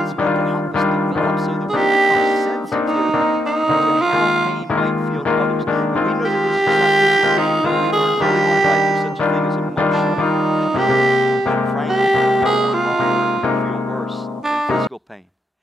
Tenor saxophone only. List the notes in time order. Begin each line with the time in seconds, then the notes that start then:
1.69 G#4
1.76 G4
2.88 D#4
3.46 D#4
4.01 F4
6.25 G4
7.38 D#4
7.66 F4
7.93 G#4
8.21 G4
9.94 D4
10.22 D#4
10.78 G4
11.89 G4
12.45 G#4
12.74 F4
14.44 D4
14.72 D#4